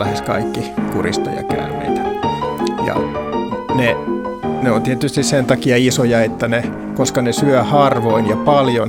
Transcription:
<<
  \new Staff \with { instrumentName = "Honky-tonk piano" } { \time 2/4 \key ees \mixolydian \tempo 4 = 82 <aes' f'' aes''>4. <g' g''>8 | <aes' f'' aes''>8 <g' g''>16 <aes' aes''>16 <bes' bes''>16 <b' b''>16 <aes' aes''>16 <bes' bes''>16 | <b' b''>16 <d'' d'''>16 <bes' bes''>16 <b' b''>16 <bes' bes''>16 <b' b''>8 <b' b''>16 | <g' ees'' g''>2~ |
<g' ees'' g''>4. <g' g''>8 | <aes' ees'' aes''>8 <g' g''>16 <aes' aes''>16 <bes' bes''>16 <c'' c'''>16 <aes' aes''>16 <bes' bes''>16 | }
  \new Staff \with { instrumentName = "Honky-tonk piano" } { \clef bass \time 2/4 \key ees \mixolydian <des, des>8 <aes des' f'>8 <aes,, aes,>8 <aes des' f'>8 | <d, d>8 <aes b f'>8 <d, d>8 <aes b f'>8 | <d, d>8 <aes b f'>8 <d, d>8 <aes b f'>8 | <ees,, ees,>8 <ees bes ees'>8 <bes,, bes,>8 <ees bes ees'>8 |
<ees,, ees,>8 <f,, f,>8 <aes,, aes,>8 <g,, g,>8 | <aes,, aes,>8 <ees aes c'>8 <ees,, ees,>8 <ees aes c'>8 | }
>>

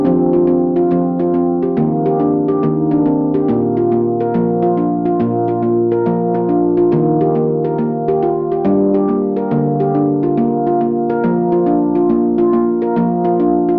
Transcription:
<<
  \new Staff \with { instrumentName = "Handpan" } { \time 6/8 \key bes \major \tempo 4. = 70 c'8 f'16 c'8 f'16 c'8 f'16 c'8 g'16 | bes8 g'16 d'8 g'16 bes8 d'16 c'8 g'16 | bes8 f'16 bes8 bes'16 bes8 f'16 d'8 f'16 | bes8 f'16 bes8 bes'16 bes8 f'16 d'8 f'16 |
bes8 g'16 bes8 bes'16 r8 g'16 f'8 g'16 | d'8 g'16 bes8 bes'16 bes8 g'16 d'8 f'16 | r8 f'16 bes8 bes'16 bes8 f'16 d'8 f'16 | bes8 f'16 bes8 bes'16 bes8 f'16 d'8 f'16 | }
  \new Staff \with { instrumentName = "Handpan" } { \clef bass \time 6/8 \key bes \major f4. f4. | ees4. ees4. | bes,4. f4. | bes,4. f4. |
ees4. bes4. | g4. d4. | bes4. f4. | r4. f4. | }
>>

